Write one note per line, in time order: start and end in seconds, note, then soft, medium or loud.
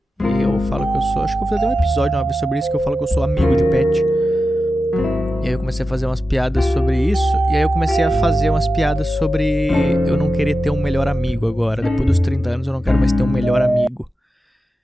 0.20 1.75 G#1 medium
0.20 3.37 G#3 soft
0.20 3.38 C4 soft
0.20 3.39 F4 soft
0.25 3.40 A#4 soft
0.78 1.57 G5 medium
1.57 2.64 F5 medium
1.78 3.07 D#2 medium
2.61 3.41 C5 medium
3.11 3.35 D2 medium
3.37 4.92 D#2 medium
3.37 4.96 D#3 soft
3.37 4.92 F#3 soft
3.37 4.97 C#4 soft
3.42 4.98 F4 soft
3.42 4.94 A#4 medium
4.93 6.50 G#1 medium
4.93 6.53 F#3 soft
4.98 6.55 C4 soft
5.04 6.56 E4 soft
6.54 8.08 C#2 medium
6.54 7.86 F4 soft
6.54 7.87 G4 medium
7.14 7.86 G5 medium
7.87 9.71 F4 soft
7.87 9.72 G4 soft
7.87 8.90 F5 medium
8.11 9.66 G#1 medium
8.96 9.75 C#5 medium
9.69 11.24 F1 medium
9.69 12.86 F3 soft
9.69 11.81 C#4 soft
9.69 11.83 D#4 soft
9.74 11.84 A4 soft
9.74 11.27 C5 medium
11.27 12.03 A1 medium
11.82 12.87 C#4 soft
11.82 12.88 D#4 soft
11.82 12.89 A4 soft
12.06 12.82 F2 soft
12.85 13.87 A#1 medium
12.85 13.87 G#3 soft
12.85 13.87 C#4 soft
12.85 13.87 D#4 soft
13.43 13.87 D#5 medium